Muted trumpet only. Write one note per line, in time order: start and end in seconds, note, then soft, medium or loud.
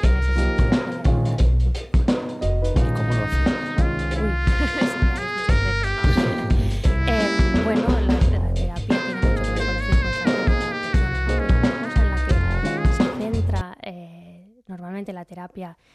0.04 1.06 A#4 medium
2.79 3.83 D#4 medium
3.82 4.14 F4 medium
4.16 5.19 F4 loud
5.17 5.52 G#4 loud
5.50 5.85 A#4 loud
5.84 6.52 G4 loud
6.85 7.84 E4 loud
8.91 9.15 C5 loud
9.13 9.38 A#4 medium
9.36 9.59 G#4 medium
9.59 9.82 C5 loud
9.80 10.04 C#5 medium
10.02 10.27 C5 loud
10.25 10.49 A#4 loud
10.47 10.73 G#4 loud
10.71 10.95 G4 medium
10.93 11.40 F#4 medium
11.39 11.87 C#4 medium
11.85 12.33 D#4 medium
12.31 12.56 F4 medium
12.55 12.79 F#4 medium
12.78 13.11 G#4 medium